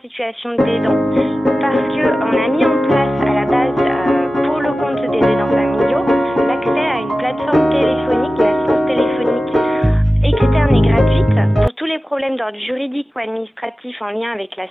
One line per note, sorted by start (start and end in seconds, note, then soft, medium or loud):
0.58 2.86 G#1 medium
0.58 2.87 G#2 soft
0.58 0.83 C4 medium
0.58 0.83 D#4 medium
0.58 0.84 G#4 medium
0.58 0.84 C5 medium
0.87 1.12 C4 medium
0.87 1.12 D#4 medium
0.87 1.13 G#4 medium
0.87 1.13 D#5 medium
1.16 1.41 C4 medium
1.16 1.41 D#4 medium
1.16 1.42 G#4 medium
1.16 1.42 C5 medium
1.45 1.70 C4 medium
1.45 1.70 D#4 medium
1.45 1.70 G#4 medium
1.45 1.71 C5 medium
1.74 1.98 C4 medium
1.74 1.99 D#4 medium
1.74 1.99 G#4 medium
1.74 2.00 C5 medium
2.03 2.28 C4 medium
2.03 2.28 D#4 medium
2.03 2.28 G#4 soft
2.03 2.29 A#4 medium
2.32 2.57 C4 medium
2.32 2.57 D#4 medium
2.32 2.57 G#4 medium
2.32 2.57 C5 medium
2.61 2.85 C4 medium
2.61 2.86 D#4 medium
2.61 2.86 G#4 medium
2.61 2.86 C5 medium
2.89 5.18 C#2 medium
2.89 5.18 C#3 medium
2.89 3.14 C#4 medium
2.89 3.14 F4 medium
2.89 3.15 G#4 medium
2.89 3.15 C#5 medium
3.19 3.43 C#4 medium
3.19 3.44 F4 medium
3.19 3.44 G#4 medium
3.19 3.44 D#5 medium
3.48 3.72 C#4 medium
3.48 3.72 F4 medium
3.48 3.73 G#4 medium
3.48 3.73 C#5 medium
3.77 4.01 C#4 medium
3.77 4.01 F4 medium
3.77 4.02 G#4 medium
3.77 4.02 C#5 medium
4.06 4.30 C#4 medium
4.06 4.30 F4 medium
4.06 4.31 G#4 medium
4.06 4.31 C#5 medium
4.34 4.59 C#4 medium
4.34 4.59 F4 medium
4.34 4.59 G#4 medium
4.34 4.60 C#5 medium
4.64 4.78 C5 soft
4.64 4.78 G#5 soft
4.78 4.92 G#4 soft
4.78 4.92 F5 medium
4.93 5.07 D#5 soft
5.08 5.20 F4 soft
5.08 5.21 C#5 soft
5.21 7.49 C#2 medium
5.21 7.49 C#3 medium
5.21 5.45 C#4 medium
5.21 5.46 F4 medium
5.21 5.46 A#4 medium
5.21 5.46 C#5 medium
5.50 5.74 C#4 medium
5.50 5.74 F4 medium
5.50 5.75 A#4 medium
5.50 5.75 C#5 medium
5.78 6.03 C#4 medium
5.78 6.03 F4 medium
5.78 6.04 A#4 medium
5.78 6.04 C#5 medium
6.07 6.32 C#4 medium
6.07 6.32 F4 medium
6.07 6.32 A#4 medium
6.07 6.33 C#5 medium
6.36 6.61 C#4 medium
6.36 6.61 F4 medium
6.36 6.61 A#4 medium
6.36 6.62 C#5 medium
6.65 6.90 C#4 medium
6.65 6.90 F4 medium
6.65 6.90 A#4 medium
6.65 6.91 C#5 medium
6.95 7.09 F5 soft
6.95 7.09 C#6 soft
7.10 7.37 D#5 soft
7.10 7.37 C6 medium
7.39 7.66 C#5 soft
7.39 7.66 A#5 soft
7.52 9.80 D#2 medium
7.52 9.80 D#3 medium
7.52 7.76 D#4 medium
7.52 7.77 F#4 medium
7.52 7.77 A#4 medium
7.52 7.78 D#5 medium
7.81 8.05 D#4 medium
7.81 8.05 F#4 medium
7.81 8.06 A#4 medium
7.81 8.06 D#5 medium
8.10 8.34 D#4 medium
8.10 8.34 F#4 medium
8.10 8.35 A#4 medium
8.10 8.35 F#5 medium
8.39 8.63 D#4 medium
8.39 8.63 F#4 medium
8.39 8.63 A#4 medium
8.39 8.64 D#5 medium
8.68 8.92 D#4 medium
8.68 8.92 F#4 medium
8.68 8.93 A#4 medium
8.68 8.93 D#5 medium
8.97 9.21 D#4 medium
8.97 9.21 F#4 medium
8.97 9.21 A#4 medium
8.97 9.21 C5 medium
9.25 9.49 D#4 medium
9.25 9.50 F#4 soft
9.25 9.50 A#4 soft
9.25 9.50 C5 medium
9.54 9.78 D#4 medium
9.54 9.78 F#4 medium
9.54 9.79 A#4 medium
9.54 9.79 D#5 medium
9.83 10.31 G#1 medium
10.33 10.40 A#4 medium
10.40 10.65 G#1 medium
10.40 10.95 C4 medium
10.40 11.00 G#4 medium
10.70 10.94 G#1 medium
10.70 11.52 C3 soft
10.70 11.53 D#3 soft
10.70 11.53 G#3 soft
10.98 11.22 G#1 medium
10.98 11.53 D#4 medium
10.98 11.58 C5 medium
11.28 11.51 G#2 medium
11.56 11.68 G#1 medium
11.56 11.68 G#4 medium
11.56 11.68 D#5 medium